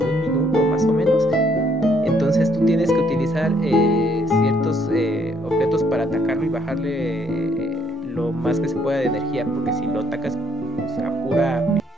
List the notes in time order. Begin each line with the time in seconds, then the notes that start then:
0.01 D#3 B4
0.26 C4
0.53 C4 F#4 A4
0.81 A3
1.06 C5
1.31 C4 E5
1.55 C4 F#4
1.82 A3 D#5
2.06 E3 C#5
2.34 A3
2.60 A3 E4
2.87 E4 B4
3.14 E3
3.42 G#3
3.70 G#3 E4 G#4
4.00 E4
4.30 A2 G#4
4.60 C#4
4.90 C#4 E4
5.20 E3
5.51 A4
5.80 C#4
6.10 C#4 E4
6.40 E3
6.70 C#4
6.99 E3
7.28 C#4 E4
7.58 C#4
8.15 E3
8.45 C#4 E4 A4
8.76 C#4 G#4
9.05 D3 F#4
9.46 B3
9.66 F#5
9.87 D4
10.25 B3
10.62 F#4
10.78 E5
10.97 B3
11.31 E3 D5
11.67 G#3